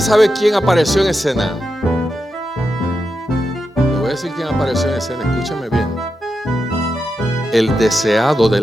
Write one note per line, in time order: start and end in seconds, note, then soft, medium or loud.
0.00 0.57 C4 medium
0.00 0.64 C5 medium
0.61 0.81 E1 medium
0.61 0.82 E1 soft
0.61 0.82 E2 medium
0.61 0.82 E3 soft
0.61 0.73 A3 medium
0.61 0.82 A3 soft
0.61 0.82 C4 soft
0.61 0.82 E4 medium
0.61 0.73 A4 medium
0.61 0.82 A4 soft
0.86 1.06 D2 medium
0.86 1.06 D3 medium
0.86 1.06 E3 soft
0.86 1.06 F3 medium
0.86 1.09 G3 medium
0.86 1.06 A3 soft
0.86 1.06 D4 soft
0.86 1.06 E4 medium
0.86 1.06 F4 medium
0.86 1.09 G4 medium
1.13 1.24 A3 medium
1.13 1.23 A4 medium
1.35 1.55 A1 medium
1.35 1.55 A2 medium
1.35 1.55 E3 soft
1.35 1.55 F3 soft
1.35 1.55 A3 soft
1.35 1.55 D4 soft
1.35 1.58 D4 medium
1.35 1.55 E4 medium
1.35 1.55 F4 soft
1.35 1.58 D5 medium
1.60 1.82 C4 medium
1.60 1.82 C5 medium
1.82 2.03 E2 medium
1.82 2.04 E2 loud
1.82 2.03 E3 medium
1.82 2.03 A3 medium
1.82 2.04 A3 medium
1.82 2.03 B3 medium
1.82 2.04 B3 medium
1.82 2.07 B3 medium
1.82 2.04 E4 medium
1.82 2.03 A4 medium
1.82 2.07 B4 medium
2.09 2.31 D4 medium
2.09 2.33 D5 medium
2.33 3.26 E4 medium
2.33 3.26 E5 medium
2.56 2.77 B1 soft
2.56 2.77 B1 medium
2.56 2.76 B2 medium
2.56 2.76 E3 soft
2.56 2.77 A3 soft
2.56 2.77 A3 medium
2.56 2.76 B3 soft
2.56 2.77 B3 soft
2.56 2.77 E4 medium
2.56 2.76 A4 soft
2.80 3.01 F2 medium
2.80 3.01 F3 medium
2.80 3.01 A3 soft
2.80 3.01 A3 medium
2.80 3.01 C4 soft
2.80 3.01 F4 medium
2.80 3.01 A4 medium
3.28 3.49 C2 medium
3.28 3.49 C3 medium
3.28 3.49 F3 soft
3.28 3.49 A3 soft
3.28 3.50 A3 medium
3.28 3.49 C4 soft
3.28 3.50 C4 soft
3.28 3.50 F4 medium
3.28 3.49 A4 medium
3.28 3.52 A4 medium
3.28 3.54 A5 loud
3.54 3.65 F4 medium
3.54 3.65 F5 loud
3.76 3.98 C2 medium
3.76 3.98 C2 loud
3.76 3.97 C3 medium
3.76 3.97 E3 medium
3.76 3.98 C4 medium
3.76 4.00 D4 medium
3.76 3.98 D4 medium
3.76 3.98 E4 medium
3.76 3.98 G4 medium
3.76 4.02 D5 loud
4.03 4.08 C4 medium
4.03 4.08 C5 medium
4.07 4.14 B4 medium
4.13 4.25 C4 medium
4.13 4.25 C5 medium
4.26 4.49 D4 medium
4.26 4.49 D5 medium
4.48 4.71 G1 medium
4.48 4.71 G1 soft
4.48 4.71 G2 medium
4.48 4.70 E3 soft
4.48 4.72 C4 medium
4.48 4.70 C4 soft
4.48 4.70 D4 soft
4.48 4.71 D4 soft
4.48 4.71 E4 medium
4.48 4.71 G4 medium
4.48 4.72 C5 medium
4.74 4.94 F2 medium
4.74 4.95 F2 medium
4.74 4.95 F3 medium
4.74 4.95 A3 soft
4.74 4.95 A3 medium
4.74 4.95 C4 soft
4.74 4.97 D4 medium
4.74 4.95 F4 medium
4.74 4.95 A4 medium
4.74 4.97 D5 loud
4.97 5.21 E4 medium
4.97 5.23 E5 medium
5.22 5.44 C2 medium
5.22 5.44 C3 medium
5.22 5.44 F3 medium
5.22 5.43 A3 soft
5.22 5.44 A3 medium
5.22 5.44 C4 soft
5.22 5.46 F4 medium
5.22 5.43 F4 medium
5.22 5.44 A4 medium
5.22 5.48 F5 medium
5.47 5.59 G4 medium
5.47 5.58 G5 medium
5.71 5.93 E2 medium
5.71 5.92 E3 medium
5.71 5.92 G#3 medium
5.71 5.92 B3 medium
5.71 5.92 E4 medium
5.71 5.93 G#4 medium
5.71 5.83 G#4 medium
5.71 5.83 G#5 loud
5.96 6.08 E4 medium
5.96 6.07 E5 medium
6.21 6.44 G#4 medium
6.21 6.46 G#5 medium
6.45 6.66 B1 soft
6.45 6.66 B1 medium
6.45 6.65 B2 soft
6.45 6.65 E3 soft
6.45 6.65 G#3 soft
6.45 6.66 G#3 soft
6.45 6.66 B3 soft
6.45 6.66 E4 medium
6.45 6.66 G#4 soft
6.45 6.69 B4 medium
6.45 6.69 B5 medium
6.69 6.90 E2 medium
6.69 6.91 E2 medium
6.69 6.91 E3 medium
6.69 6.90 G#3 soft
6.69 6.91 G#3 soft
6.69 6.90 B3 soft
6.69 6.91 B3 soft
6.69 6.90 E4 medium
6.69 6.91 G#4 medium
6.69 6.93 E5 medium
6.69 6.92 B5 medium
6.69 6.95 E6 loud
6.94 7.17 D5 medium
6.94 7.17 B5 medium
6.94 7.19 D6 medium
7.18 7.39 B1 medium
7.18 7.39 B2 medium
7.18 7.39 E3 soft
7.18 7.39 G#3 soft
7.18 7.39 B3 soft
7.18 7.39 E4 medium
7.18 7.39 G#4 medium
7.18 7.41 B4 medium
7.18 7.42 G#5 medium
7.18 7.43 B5 medium
7.43 7.54 G#4 medium
7.43 7.54 E5 medium
7.43 7.54 G#5 medium
7.67 7.88 A1 medium
7.67 7.88 A2 medium
7.67 7.88 E3 medium
7.67 7.88 A3 medium
7.67 7.88 C4 medium
7.67 8.38 E4 medium
7.67 7.88 G4 medium
7.67 8.37 C5 medium
7.67 8.37 E5 medium
8.40 8.60 E1 soft
8.40 8.60 E1 medium
8.40 8.60 E2 soft
8.40 8.60 E3 soft
8.40 8.60 A3 soft
8.40 8.60 C4 soft
8.40 8.60 G4 soft
8.40 8.60 G4 medium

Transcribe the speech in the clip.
sabe quién apareció en escena? Le voy a decir quién apareció en escena, escúcheme bien. El deseado de